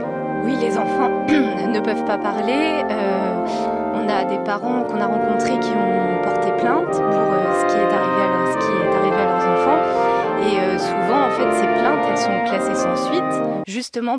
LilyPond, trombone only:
\new Staff \with { instrumentName = "Trombone" } { \time 4/4 \key c \dorian \tempo 4 = 106 c'8 g2~ g8. bes16 d'16 f'16 | g'4 f'16 g'16 ees'16 f'16 ees'4 c'8. r16 | d'8 bes2 d'4 f'8 | g'4 f'4 ees'4. g'8 |
a'4. bes'8 a'8 r4. | f'4 d'8 c'16 bes16 c'4. bes16 g16 | }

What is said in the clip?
Oui, les enfants ne peuvent pas parler. Euh, on a des parents qu'on a rencontrés qui ont porté plainte Oui. pour euh, ce qui est arrivé à leur- ce qui est arrivé à leurs enfants. Et euh, souvent, en fait, ces plaintes, elles sont classées sans suite, justement